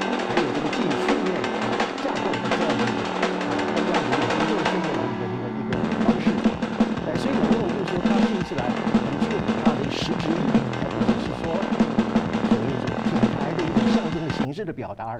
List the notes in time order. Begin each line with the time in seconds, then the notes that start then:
Already playing: riser
0.01 E1, kick, closed hi-hat, ride
0.12 snare
0.19 snare, closed hi-hat, ride
0.29 snare
0.37 snare, closed hi-hat, ride
0.47 snare, closed hi-hat
0.55 snare, closed hi-hat, ride
0.65 snare
0.73 closed hi-hat, ride
0.82 kick, closed hi-hat
0.90 D1, snare, closed hi-hat, ride
1.00 snare
1.08 snare, open hi-hat, ride
1.17 E1, snare
1.26 kick, snare, closed hi-hat, ride
1.36 snare
1.44 E1, kick, closed hi-hat, ride
1.53 snare
1.61 snare, closed hi-hat, ride
1.71 snare
1.80 snare, closed hi-hat, ride
1.90 kick
1.98 snare, closed hi-hat, ride
2.08 ride
2.16 closed hi-hat, ride
2.25 kick
2.33 closed hi-hat, ride
2.44 snare
2.51 snare, closed hi-hat, ride
2.61 snare, ride
2.69 snare, closed hi-hat, ride
2.79 snare, ride
2.87 E1, kick, closed hi-hat, ride
2.97 snare
3.05 snare, closed hi-hat, ride
3.14 snare
3.22 snare, closed hi-hat, ride
3.32 snare, closed hi-hat
3.40 snare, closed hi-hat, ride
3.50 snare
3.59 closed hi-hat, ride
3.68 kick, closed hi-hat
3.76 D1, snare, closed hi-hat, ride
3.86 snare
3.94 snare, open hi-hat, ride
4.03 E1, snare
4.12 snare, closed hi-hat, ride
4.21 snare, ride
4.30 E1, snare, closed hi-hat, ride
4.40 snare, ride
4.48 snare, closed hi-hat, ride
4.57 snare
4.65 snare, closed hi-hat, ride
4.75 kick
4.84 snare, closed hi-hat, ride
4.94 ride
5.73 E1, kick, ride
5.83 snare
5.91 snare, ride
6.00 snare
6.08 snare, ride
6.19 snare
6.26 snare, ride
6.37 snare
6.44 snare, ride
6.54 kick
6.62 D1, snare, ride
6.72 snare
6.80 snare, ride
6.89 E1, snare
6.97 kick, ride
7.15 E1, kick, ride
7.25 snare
7.33 snare, ride
7.42 snare
7.50 snare, ride
7.61 kick
7.69 snare, ride
7.79 ride
7.87 ride
7.96 kick
8.05 snare, ride
8.09 snare, ride
8.14 snare, ride
8.18 snare, ride
8.23 snare, ride
8.33 snare
8.40 kick, ride
8.58 E1, kick, ride
8.68 snare
8.76 snare, ride
8.86 snare
8.94 snare, ride
9.04 snare
9.12 ride
9.21 snare
9.31 ride
9.39 kick
9.48 D1, snare, ride
9.57 snare
9.65 snare, ride
9.75 E1, snare
9.84 kick, ride
10.01 E1, kick, ride
10.10 snare
10.19 kick, ride
10.29 snare
10.36 snare, ride
10.47 snare
10.54 snare, ride
10.64 snare
10.73 ride
10.82 kick
10.91 B1, ride
11.00 snare
11.08 snare, ride
11.18 snare
11.25 kick, ride
11.44 E1, kick, ride
11.53 snare
11.62 snare, ride
11.71 snare
11.79 snare, ride
11.89 snare
11.98 snare, ride
12.08 snare
12.15 snare, ride
12.26 kick
12.33 D1, snare, ride
12.43 snare
12.51 snare, ride
12.61 E1, snare
12.68 kick, ride
12.87 E1, kick, ride
12.97 snare
13.05 snare, ride
13.15 snare
13.23 snare, ride
13.33 kick
13.41 snare, ride
13.50 ride
13.59 ride
13.68 kick
13.76 snare, ride
13.81 snare, ride
13.85 snare, ride
13.90 snare, ride
13.94 snare, ride
14.04 snare
14.12 kick, ride
14.30 E1, kick, ride
14.39 snare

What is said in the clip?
还有这个技训练啊架构的这样的一种啊这样的一种合作的训练的一个一个一个方式啊。哎，所以我认为就是说，他这一次来很具有很大的实质意义，而不只是说啊，所谓一种挺台的一种象征的形式的表达而已。